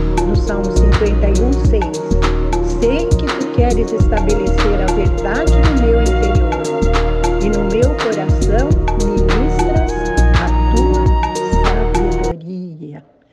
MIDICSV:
0, 0, Header, 1, 6, 480
1, 0, Start_track
1, 0, Key_signature, -6, "minor"
1, 0, Tempo, 588235
1, 1343, Time_signature, 4, 2, 24, 8
1, 10052, End_track
2, 0, Start_track
2, 0, Title_t, "Bansuri"
2, 0, Program_c, 0, 73
2, 7593, Note_on_c, 0, 78, 86
2, 8071, Note_on_c, 0, 80, 102
2, 8083, Note_off_c, 0, 78, 0
2, 8548, Note_on_c, 0, 82, 109
2, 8560, Note_off_c, 0, 80, 0
2, 9019, Note_off_c, 0, 82, 0
2, 9024, Note_on_c, 0, 82, 105
2, 9504, Note_on_c, 0, 78, 92
2, 9516, Note_off_c, 0, 82, 0
2, 9738, Note_off_c, 0, 78, 0
2, 9743, Note_on_c, 0, 78, 86
2, 10052, Note_off_c, 0, 78, 0
2, 10052, End_track
3, 0, Start_track
3, 0, Title_t, "Handpan"
3, 0, Program_c, 1, 114
3, 0, Note_on_c, 1, 63, 78
3, 132, Note_off_c, 1, 63, 0
3, 142, Note_on_c, 1, 65, 74
3, 274, Note_off_c, 1, 65, 0
3, 380, Note_on_c, 1, 70, 77
3, 612, Note_off_c, 1, 70, 0
3, 622, Note_on_c, 1, 75, 71
3, 853, Note_off_c, 1, 75, 0
3, 862, Note_on_c, 1, 63, 68
3, 1093, Note_off_c, 1, 63, 0
3, 1102, Note_on_c, 1, 66, 71
3, 1234, Note_off_c, 1, 66, 0
3, 1340, Note_on_c, 1, 63, 79
3, 1572, Note_off_c, 1, 63, 0
3, 1581, Note_on_c, 1, 70, 69
3, 1714, Note_off_c, 1, 70, 0
3, 1823, Note_on_c, 1, 63, 74
3, 2053, Note_off_c, 1, 63, 0
3, 2060, Note_on_c, 1, 65, 75
3, 2193, Note_off_c, 1, 65, 0
3, 2301, Note_on_c, 1, 70, 80
3, 2532, Note_off_c, 1, 70, 0
3, 2543, Note_on_c, 1, 75, 76
3, 2773, Note_off_c, 1, 75, 0
3, 2782, Note_on_c, 1, 63, 74
3, 3013, Note_off_c, 1, 63, 0
3, 3022, Note_on_c, 1, 66, 76
3, 3154, Note_off_c, 1, 66, 0
3, 3261, Note_on_c, 1, 63, 76
3, 3492, Note_off_c, 1, 63, 0
3, 3501, Note_on_c, 1, 70, 68
3, 3633, Note_off_c, 1, 70, 0
3, 3741, Note_on_c, 1, 63, 75
3, 3972, Note_off_c, 1, 63, 0
3, 3981, Note_on_c, 1, 65, 78
3, 4113, Note_off_c, 1, 65, 0
3, 4222, Note_on_c, 1, 70, 79
3, 4453, Note_off_c, 1, 70, 0
3, 4463, Note_on_c, 1, 75, 74
3, 4693, Note_off_c, 1, 75, 0
3, 4705, Note_on_c, 1, 63, 73
3, 4934, Note_off_c, 1, 63, 0
3, 4945, Note_on_c, 1, 66, 79
3, 5075, Note_off_c, 1, 66, 0
3, 5184, Note_on_c, 1, 63, 80
3, 5414, Note_off_c, 1, 63, 0
3, 5425, Note_on_c, 1, 70, 72
3, 5555, Note_off_c, 1, 70, 0
3, 5662, Note_on_c, 1, 63, 79
3, 5893, Note_off_c, 1, 63, 0
3, 5903, Note_on_c, 1, 65, 73
3, 6034, Note_off_c, 1, 65, 0
3, 6140, Note_on_c, 1, 70, 80
3, 6372, Note_off_c, 1, 70, 0
3, 6382, Note_on_c, 1, 75, 69
3, 6612, Note_off_c, 1, 75, 0
3, 6622, Note_on_c, 1, 63, 75
3, 6852, Note_off_c, 1, 63, 0
3, 6862, Note_on_c, 1, 66, 74
3, 6994, Note_off_c, 1, 66, 0
3, 7102, Note_on_c, 1, 63, 80
3, 7332, Note_off_c, 1, 63, 0
3, 7341, Note_on_c, 1, 70, 70
3, 7474, Note_off_c, 1, 70, 0
3, 7581, Note_on_c, 1, 63, 79
3, 7812, Note_off_c, 1, 63, 0
3, 7822, Note_on_c, 1, 65, 72
3, 7954, Note_off_c, 1, 65, 0
3, 8064, Note_on_c, 1, 70, 75
3, 8293, Note_off_c, 1, 70, 0
3, 8304, Note_on_c, 1, 75, 72
3, 8534, Note_off_c, 1, 75, 0
3, 8543, Note_on_c, 1, 63, 72
3, 8773, Note_off_c, 1, 63, 0
3, 8781, Note_on_c, 1, 66, 74
3, 8914, Note_off_c, 1, 66, 0
3, 9024, Note_on_c, 1, 63, 80
3, 9254, Note_off_c, 1, 63, 0
3, 9264, Note_on_c, 1, 70, 73
3, 9395, Note_off_c, 1, 70, 0
3, 9503, Note_on_c, 1, 63, 78
3, 9733, Note_off_c, 1, 63, 0
3, 9745, Note_on_c, 1, 65, 76
3, 9876, Note_off_c, 1, 65, 0
3, 9983, Note_on_c, 1, 70, 76
3, 10052, Note_off_c, 1, 70, 0
3, 10052, End_track
4, 0, Start_track
4, 0, Title_t, "String section"
4, 0, Program_c, 2, 48
4, 0, Note_on_c, 2, 51, 69
4, 0, Note_on_c, 2, 54, 77
4, 0, Note_on_c, 2, 61, 62
4, 3259, Note_off_c, 2, 54, 0
4, 3265, Note_on_c, 2, 77, 81
4, 7073, Note_off_c, 2, 61, 0
4, 7099, Note_off_c, 2, 77, 0
4, 7106, Note_on_c, 2, 63, 64
4, 7107, Note_on_c, 2, 54, 77
4, 10052, Note_off_c, 2, 51, 0
4, 10052, Note_off_c, 2, 54, 0
4, 10052, Note_off_c, 2, 63, 0
4, 10052, End_track
5, 0, Start_track
5, 0, Title_t, "FM bass"
5, 0, Program_c, 3, 39
5, 0, Note_on_c, 3, 27, 82
5, 559, Note_off_c, 3, 27, 0
5, 623, Note_on_c, 3, 34, 77
5, 1519, Note_off_c, 3, 34, 0
5, 1721, Note_on_c, 3, 27, 86
5, 2479, Note_off_c, 3, 27, 0
5, 2543, Note_on_c, 3, 34, 90
5, 2627, Note_off_c, 3, 34, 0
5, 3025, Note_on_c, 3, 27, 78
5, 3108, Note_off_c, 3, 27, 0
5, 3262, Note_on_c, 3, 27, 94
5, 3554, Note_off_c, 3, 27, 0
5, 3643, Note_on_c, 3, 27, 80
5, 4400, Note_off_c, 3, 27, 0
5, 4462, Note_on_c, 3, 34, 76
5, 5359, Note_off_c, 3, 34, 0
5, 5564, Note_on_c, 3, 27, 83
5, 6321, Note_off_c, 3, 27, 0
5, 6864, Note_on_c, 3, 30, 95
5, 7024, Note_off_c, 3, 30, 0
5, 7104, Note_on_c, 3, 27, 91
5, 7395, Note_off_c, 3, 27, 0
5, 7481, Note_on_c, 3, 27, 85
5, 8239, Note_off_c, 3, 27, 0
5, 8302, Note_on_c, 3, 34, 81
5, 9199, Note_off_c, 3, 34, 0
5, 9404, Note_on_c, 3, 27, 81
5, 10052, Note_off_c, 3, 27, 0
5, 10052, End_track
6, 0, Start_track
6, 0, Title_t, "Drums"
6, 143, Note_on_c, 9, 46, 87
6, 143, Note_on_c, 9, 77, 68
6, 144, Note_on_c, 9, 82, 67
6, 225, Note_off_c, 9, 46, 0
6, 225, Note_off_c, 9, 77, 0
6, 226, Note_off_c, 9, 82, 0
6, 282, Note_on_c, 9, 36, 91
6, 284, Note_on_c, 9, 82, 29
6, 363, Note_off_c, 9, 36, 0
6, 366, Note_off_c, 9, 82, 0
6, 385, Note_on_c, 9, 82, 43
6, 467, Note_off_c, 9, 82, 0
6, 522, Note_on_c, 9, 82, 29
6, 604, Note_off_c, 9, 82, 0
6, 622, Note_on_c, 9, 46, 80
6, 623, Note_on_c, 9, 82, 69
6, 704, Note_off_c, 9, 46, 0
6, 705, Note_off_c, 9, 82, 0
6, 759, Note_on_c, 9, 39, 77
6, 760, Note_on_c, 9, 82, 31
6, 761, Note_on_c, 9, 36, 103
6, 841, Note_off_c, 9, 39, 0
6, 842, Note_off_c, 9, 82, 0
6, 843, Note_off_c, 9, 36, 0
6, 864, Note_on_c, 9, 82, 42
6, 945, Note_off_c, 9, 82, 0
6, 1102, Note_on_c, 9, 46, 90
6, 1103, Note_on_c, 9, 82, 74
6, 1184, Note_off_c, 9, 46, 0
6, 1185, Note_off_c, 9, 82, 0
6, 1242, Note_on_c, 9, 82, 31
6, 1324, Note_off_c, 9, 82, 0
6, 1343, Note_on_c, 9, 36, 112
6, 1343, Note_on_c, 9, 82, 45
6, 1424, Note_off_c, 9, 36, 0
6, 1425, Note_off_c, 9, 82, 0
6, 1481, Note_on_c, 9, 77, 64
6, 1482, Note_on_c, 9, 82, 30
6, 1562, Note_off_c, 9, 77, 0
6, 1563, Note_off_c, 9, 82, 0
6, 1581, Note_on_c, 9, 46, 86
6, 1582, Note_on_c, 9, 82, 80
6, 1663, Note_off_c, 9, 46, 0
6, 1664, Note_off_c, 9, 82, 0
6, 1720, Note_on_c, 9, 82, 29
6, 1802, Note_off_c, 9, 82, 0
6, 1820, Note_on_c, 9, 39, 73
6, 1821, Note_on_c, 9, 82, 43
6, 1902, Note_off_c, 9, 39, 0
6, 1902, Note_off_c, 9, 82, 0
6, 2061, Note_on_c, 9, 46, 80
6, 2061, Note_on_c, 9, 77, 68
6, 2062, Note_on_c, 9, 82, 75
6, 2143, Note_off_c, 9, 46, 0
6, 2143, Note_off_c, 9, 77, 0
6, 2144, Note_off_c, 9, 82, 0
6, 2200, Note_on_c, 9, 82, 29
6, 2282, Note_off_c, 9, 82, 0
6, 2301, Note_on_c, 9, 82, 47
6, 2382, Note_off_c, 9, 82, 0
6, 2440, Note_on_c, 9, 82, 31
6, 2521, Note_off_c, 9, 82, 0
6, 2540, Note_on_c, 9, 46, 79
6, 2541, Note_on_c, 9, 82, 69
6, 2542, Note_on_c, 9, 36, 107
6, 2622, Note_off_c, 9, 46, 0
6, 2623, Note_off_c, 9, 82, 0
6, 2624, Note_off_c, 9, 36, 0
6, 2679, Note_on_c, 9, 39, 74
6, 2680, Note_on_c, 9, 82, 33
6, 2760, Note_off_c, 9, 39, 0
6, 2761, Note_off_c, 9, 82, 0
6, 2781, Note_on_c, 9, 82, 42
6, 2862, Note_off_c, 9, 82, 0
6, 2921, Note_on_c, 9, 36, 106
6, 3003, Note_off_c, 9, 36, 0
6, 3021, Note_on_c, 9, 46, 89
6, 3022, Note_on_c, 9, 82, 74
6, 3102, Note_off_c, 9, 46, 0
6, 3103, Note_off_c, 9, 82, 0
6, 3161, Note_on_c, 9, 82, 33
6, 3243, Note_off_c, 9, 82, 0
6, 3263, Note_on_c, 9, 36, 124
6, 3263, Note_on_c, 9, 82, 44
6, 3344, Note_off_c, 9, 82, 0
6, 3345, Note_off_c, 9, 36, 0
6, 3401, Note_on_c, 9, 77, 67
6, 3402, Note_on_c, 9, 82, 29
6, 3483, Note_off_c, 9, 77, 0
6, 3484, Note_off_c, 9, 82, 0
6, 3503, Note_on_c, 9, 46, 82
6, 3504, Note_on_c, 9, 82, 83
6, 3585, Note_off_c, 9, 46, 0
6, 3585, Note_off_c, 9, 82, 0
6, 3643, Note_on_c, 9, 82, 32
6, 3724, Note_off_c, 9, 82, 0
6, 3743, Note_on_c, 9, 39, 72
6, 3744, Note_on_c, 9, 82, 42
6, 3825, Note_off_c, 9, 39, 0
6, 3826, Note_off_c, 9, 82, 0
6, 3984, Note_on_c, 9, 46, 79
6, 3984, Note_on_c, 9, 77, 67
6, 3985, Note_on_c, 9, 82, 75
6, 4066, Note_off_c, 9, 46, 0
6, 4066, Note_off_c, 9, 77, 0
6, 4067, Note_off_c, 9, 82, 0
6, 4123, Note_on_c, 9, 36, 93
6, 4124, Note_on_c, 9, 82, 31
6, 4204, Note_off_c, 9, 36, 0
6, 4206, Note_off_c, 9, 82, 0
6, 4226, Note_on_c, 9, 82, 43
6, 4307, Note_off_c, 9, 82, 0
6, 4363, Note_on_c, 9, 82, 33
6, 4445, Note_off_c, 9, 82, 0
6, 4465, Note_on_c, 9, 46, 80
6, 4465, Note_on_c, 9, 82, 71
6, 4546, Note_off_c, 9, 46, 0
6, 4547, Note_off_c, 9, 82, 0
6, 4603, Note_on_c, 9, 36, 106
6, 4603, Note_on_c, 9, 39, 74
6, 4604, Note_on_c, 9, 82, 30
6, 4684, Note_off_c, 9, 39, 0
6, 4685, Note_off_c, 9, 36, 0
6, 4685, Note_off_c, 9, 82, 0
6, 4706, Note_on_c, 9, 82, 44
6, 4788, Note_off_c, 9, 82, 0
6, 4945, Note_on_c, 9, 46, 84
6, 4946, Note_on_c, 9, 82, 79
6, 5027, Note_off_c, 9, 46, 0
6, 5028, Note_off_c, 9, 82, 0
6, 5084, Note_on_c, 9, 82, 34
6, 5166, Note_off_c, 9, 82, 0
6, 5184, Note_on_c, 9, 82, 44
6, 5185, Note_on_c, 9, 36, 120
6, 5266, Note_off_c, 9, 82, 0
6, 5267, Note_off_c, 9, 36, 0
6, 5323, Note_on_c, 9, 77, 68
6, 5324, Note_on_c, 9, 82, 29
6, 5405, Note_off_c, 9, 77, 0
6, 5406, Note_off_c, 9, 82, 0
6, 5424, Note_on_c, 9, 46, 78
6, 5425, Note_on_c, 9, 82, 77
6, 5506, Note_off_c, 9, 46, 0
6, 5507, Note_off_c, 9, 82, 0
6, 5565, Note_on_c, 9, 82, 30
6, 5647, Note_off_c, 9, 82, 0
6, 5666, Note_on_c, 9, 39, 71
6, 5667, Note_on_c, 9, 82, 40
6, 5748, Note_off_c, 9, 39, 0
6, 5749, Note_off_c, 9, 82, 0
6, 5905, Note_on_c, 9, 46, 70
6, 5905, Note_on_c, 9, 77, 70
6, 5906, Note_on_c, 9, 82, 74
6, 5987, Note_off_c, 9, 46, 0
6, 5987, Note_off_c, 9, 77, 0
6, 5988, Note_off_c, 9, 82, 0
6, 6044, Note_on_c, 9, 82, 31
6, 6125, Note_off_c, 9, 82, 0
6, 6146, Note_on_c, 9, 82, 43
6, 6227, Note_off_c, 9, 82, 0
6, 6285, Note_on_c, 9, 82, 31
6, 6366, Note_off_c, 9, 82, 0
6, 6385, Note_on_c, 9, 36, 102
6, 6385, Note_on_c, 9, 46, 73
6, 6386, Note_on_c, 9, 82, 71
6, 6467, Note_off_c, 9, 36, 0
6, 6467, Note_off_c, 9, 46, 0
6, 6468, Note_off_c, 9, 82, 0
6, 6524, Note_on_c, 9, 39, 69
6, 6525, Note_on_c, 9, 82, 32
6, 6605, Note_off_c, 9, 39, 0
6, 6606, Note_off_c, 9, 82, 0
6, 6626, Note_on_c, 9, 82, 43
6, 6708, Note_off_c, 9, 82, 0
6, 6763, Note_on_c, 9, 36, 103
6, 6765, Note_on_c, 9, 82, 30
6, 6845, Note_off_c, 9, 36, 0
6, 6847, Note_off_c, 9, 82, 0
6, 6867, Note_on_c, 9, 46, 85
6, 6868, Note_on_c, 9, 82, 77
6, 6949, Note_off_c, 9, 46, 0
6, 6950, Note_off_c, 9, 82, 0
6, 7006, Note_on_c, 9, 82, 31
6, 7088, Note_off_c, 9, 82, 0
6, 7105, Note_on_c, 9, 36, 108
6, 7109, Note_on_c, 9, 82, 43
6, 7186, Note_off_c, 9, 36, 0
6, 7191, Note_off_c, 9, 82, 0
6, 7245, Note_on_c, 9, 77, 71
6, 7246, Note_on_c, 9, 82, 30
6, 7327, Note_off_c, 9, 77, 0
6, 7327, Note_off_c, 9, 82, 0
6, 7347, Note_on_c, 9, 46, 80
6, 7348, Note_on_c, 9, 82, 77
6, 7428, Note_off_c, 9, 46, 0
6, 7429, Note_off_c, 9, 82, 0
6, 7486, Note_on_c, 9, 82, 30
6, 7568, Note_off_c, 9, 82, 0
6, 7586, Note_on_c, 9, 39, 63
6, 7587, Note_on_c, 9, 82, 40
6, 7668, Note_off_c, 9, 39, 0
6, 7669, Note_off_c, 9, 82, 0
6, 7825, Note_on_c, 9, 46, 80
6, 7825, Note_on_c, 9, 77, 72
6, 7826, Note_on_c, 9, 82, 68
6, 7907, Note_off_c, 9, 46, 0
6, 7907, Note_off_c, 9, 77, 0
6, 7908, Note_off_c, 9, 82, 0
6, 7963, Note_on_c, 9, 36, 88
6, 7965, Note_on_c, 9, 82, 32
6, 8045, Note_off_c, 9, 36, 0
6, 8047, Note_off_c, 9, 82, 0
6, 8067, Note_on_c, 9, 82, 44
6, 8149, Note_off_c, 9, 82, 0
6, 8204, Note_on_c, 9, 82, 30
6, 8286, Note_off_c, 9, 82, 0
6, 8303, Note_on_c, 9, 46, 76
6, 8304, Note_on_c, 9, 82, 73
6, 8385, Note_off_c, 9, 46, 0
6, 8386, Note_off_c, 9, 82, 0
6, 8442, Note_on_c, 9, 36, 97
6, 8444, Note_on_c, 9, 39, 68
6, 8445, Note_on_c, 9, 82, 30
6, 8524, Note_off_c, 9, 36, 0
6, 8525, Note_off_c, 9, 39, 0
6, 8526, Note_off_c, 9, 82, 0
6, 8545, Note_on_c, 9, 82, 41
6, 8626, Note_off_c, 9, 82, 0
6, 8785, Note_on_c, 9, 46, 82
6, 8786, Note_on_c, 9, 82, 75
6, 8866, Note_off_c, 9, 46, 0
6, 8867, Note_off_c, 9, 82, 0
6, 8925, Note_on_c, 9, 82, 30
6, 9006, Note_off_c, 9, 82, 0
6, 9023, Note_on_c, 9, 36, 102
6, 9026, Note_on_c, 9, 82, 39
6, 9105, Note_off_c, 9, 36, 0
6, 9107, Note_off_c, 9, 82, 0
6, 9164, Note_on_c, 9, 77, 75
6, 9165, Note_on_c, 9, 82, 29
6, 9246, Note_off_c, 9, 77, 0
6, 9247, Note_off_c, 9, 82, 0
6, 9265, Note_on_c, 9, 46, 89
6, 9266, Note_on_c, 9, 82, 77
6, 9346, Note_off_c, 9, 46, 0
6, 9347, Note_off_c, 9, 82, 0
6, 9405, Note_on_c, 9, 82, 27
6, 9486, Note_off_c, 9, 82, 0
6, 9507, Note_on_c, 9, 39, 72
6, 9508, Note_on_c, 9, 82, 36
6, 9588, Note_off_c, 9, 39, 0
6, 9589, Note_off_c, 9, 82, 0
6, 9746, Note_on_c, 9, 46, 85
6, 9746, Note_on_c, 9, 77, 69
6, 9747, Note_on_c, 9, 82, 64
6, 9828, Note_off_c, 9, 46, 0
6, 9828, Note_off_c, 9, 77, 0
6, 9829, Note_off_c, 9, 82, 0
6, 9885, Note_on_c, 9, 82, 30
6, 9966, Note_off_c, 9, 82, 0
6, 9985, Note_on_c, 9, 82, 45
6, 10052, Note_off_c, 9, 82, 0
6, 10052, End_track
0, 0, End_of_file